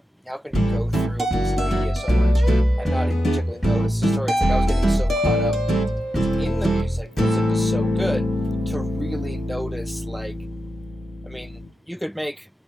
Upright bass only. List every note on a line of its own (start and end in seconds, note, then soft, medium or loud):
0.53 1.16 A1 medium
1.31 1.93 F#1 medium
2.08 2.70 B1 medium
2.85 3.47 E2 medium
3.63 4.26 A1 medium
4.41 5.07 E1 medium
5.24 5.96 A1 medium
6.14 6.96 E1 medium
7.17 11.61 A1 medium